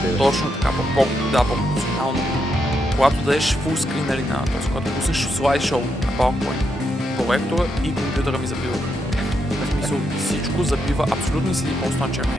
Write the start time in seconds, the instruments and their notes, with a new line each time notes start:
0.04 picked electric bass G1, distorted electric guitar G2 D3
0.23 picked electric bass A#1, distorted electric guitar A#2 F3 A#3, lead electric guitar C6, snare, open hi-hat
0.44 lead electric guitar D6
0.61 picked electric bass F1, distorted electric guitar F2 C3 F3, lead electric guitar C6, kick, open hi-hat
0.81 lead electric guitar A#5
1.00 picked electric bass D2, distorted electric guitar D3 A3 D4, lead electric guitar D6, snare, open hi-hat
1.20 lead electric guitar C#6
1.38 picked electric bass G1, distorted electric guitar G2 D3 G3, lead electric guitar C6, kick, open hi-hat
1.57 picked electric bass G1, distorted electric guitar G2 D3, lead electric guitar A#5
1.76 picked electric bass A#1, distorted electric guitar A#2 F3 A#3, lead electric guitar C6, snare, open hi-hat
1.98 lead electric guitar A#5
2.14 picked electric bass F1, distorted electric guitar F2 C3 F3, lead electric guitar G5, snare
2.34 lead electric guitar A#5, high tom
2.53 picked electric bass D2, distorted electric guitar D3 A3 D4, lead electric guitar G5, mid tom
2.73 lead electric guitar G5, floor tom
2.91 picked electric bass G1, distorted electric guitar G2 D3 G3, lead electric guitar A#3, kick, crash
3.11 picked electric bass G1, distorted electric guitar G2 D3, kick, open hi-hat
3.30 picked electric bass G1, distorted electric guitar G2 D3 G3, lead electric guitar D4, snare, open hi-hat
3.50 picked electric bass G1, distorted electric guitar G2 D3, kick, open hi-hat
3.69 picked electric bass G2, distorted electric guitar G2 D3, lead electric guitar C4, open hi-hat
3.87 picked electric bass G2, distorted electric guitar G2 D3 G3, open hi-hat
4.07 picked electric bass G1, distorted electric guitar G2 D3, lead electric guitar A#3, snare, open hi-hat
4.27 picked electric bass E1, distorted electric guitar G2 D3, open hi-hat
4.46 picked electric bass F1, distorted electric guitar F2 C3 F3, lead electric guitar A3, kick, open hi-hat
4.66 picked electric bass F1, distorted electric guitar F2 C3, lead electric guitar A3, kick, open hi-hat
4.85 picked electric bass F1, distorted electric guitar F2 C3 F3, lead electric guitar C4, snare, open hi-hat
5.05 picked electric bass F1, distorted electric guitar F2 C3, lead electric guitar C4, kick, open hi-hat
5.23 picked electric bass F1, distorted electric guitar F2 C3, open hi-hat
5.44 picked electric bass F1, distorted electric guitar F2 C3 F3, open hi-hat
5.63 picked electric bass F1, distorted electric guitar F2 C3, snare, open hi-hat
5.82 picked electric bass B1, distorted electric guitar F2 C3, open hi-hat
6.02 picked electric bass C2, distorted electric guitar C3 G3 C4, lead electric guitar A#3, kick, open hi-hat
6.21 picked electric bass C2, distorted electric guitar C3 G3, lead electric guitar C4, kick, open hi-hat
6.40 picked electric bass C2, distorted electric guitar C3 G3 C4, lead electric guitar D4, snare, open hi-hat
6.60 picked electric bass C2, distorted electric guitar C3 G3, kick, open hi-hat
6.79 picked electric bass C3, distorted electric guitar C3 G3, lead electric guitar C4, open hi-hat
6.98 picked electric bass C3, distorted electric guitar C3 G3 C4, open hi-hat
7.18 picked electric bass C2, distorted electric guitar C3 G3, lead electric guitar A#3, snare, open hi-hat
7.38 picked electric bass G2, distorted electric guitar C3 G3, open hi-hat
7.57 picked electric bass F1, distorted electric guitar F2 C3 F3, lead electric guitar A3, kick, open hi-hat
7.77 picked electric bass F1, distorted electric guitar F2 C3, lead electric guitar C4, kick, open hi-hat
7.96 picked electric bass F1, distorted electric guitar F2 C3 F3, lead electric guitar D4, snare, open hi-hat
8.16 picked electric bass F1, distorted electric guitar F2 C3, lead electric guitar C4, kick, open hi-hat
8.34 picked electric bass F1, distorted electric guitar F2 C3, open hi-hat
8.53 picked electric bass F1, distorted electric guitar F2 C3 F3, open hi-hat
8.73 picked electric bass F1, distorted electric guitar F2 C3, snare, open hi-hat
8.93 picked electric bass A1, distorted electric guitar F2 C3, open hi-hat
9.12 picked electric bass G1, distorted electric guitar G2 D3 G3, lead electric guitar A#3, kick, open hi-hat
9.31 picked electric bass G1, distorted electric guitar G2 D3, kick, open hi-hat
9.50 picked electric bass G1, distorted electric guitar G2 D3 G3, lead electric guitar D4, snare, open hi-hat
9.71 picked electric bass G1, distorted electric guitar G2 D3, kick, open hi-hat
9.90 distorted electric guitar G2 D3, picked electric bass G2, lead electric guitar C4, open hi-hat
10.10 distorted electric guitar G2 D3 G3, picked electric bass G2, open hi-hat
10.29 picked electric bass G1, distorted electric guitar G2 D3, lead electric guitar A#3, snare, open hi-hat
10.49 picked electric bass G1, distorted electric guitar G2 D3, open hi-hat
10.68 picked electric bass F1, distorted electric guitar F2 C3 F3, lead electric guitar A3, kick, open hi-hat
10.88 picked electric bass F1, distorted electric guitar F2 C3, lead electric guitar A3, kick, open hi-hat
11.07 picked electric bass F1, distorted electric guitar F2 C3 F3, snare, open hi-hat
11.11 lead electric guitar C4
11.26 picked electric bass F1, distorted electric guitar F2 C3, lead electric guitar C4, kick, open hi-hat
11.46 picked electric bass F1, distorted electric guitar F2 C3, open hi-hat
11.64 picked electric bass F1, distorted electric guitar F2 C3 F3, open hi-hat
11.84 picked electric bass F1, distorted electric guitar F2 C3, snare, open hi-hat
12.04 picked electric bass B1, distorted electric guitar F2 C3, open hi-hat
12.23 picked electric bass C2, distorted electric guitar C3 G3 C4, lead electric guitar A#3, kick, open hi-hat